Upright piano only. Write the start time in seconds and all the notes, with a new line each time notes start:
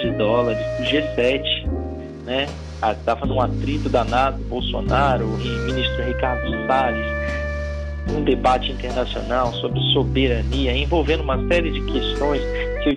0.04 C4 C#4
0.08 D#4 G#4
0.87 C5
1.28 A#4
1.64 C4
1.68 C#4 F4
1.75 G4
3.26 C4 D4 G4
3.31 A#4
4.88 G#3 D#4 C5
6.43 C4 E4
6.50 F4 A4
8.06 B3 D4 F4 A4
8.90 F5
9.13 E5
9.34 D5
9.52 B4
9.71 B3 D4 E4
9.76 G4
11.88 E4 F#4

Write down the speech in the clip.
de dólares do G7, né? Estava num atrito danado, Bolsonaro, o ministro Ricardo Salles, um debate internacional sobre soberania, envolvendo uma série de questões, se o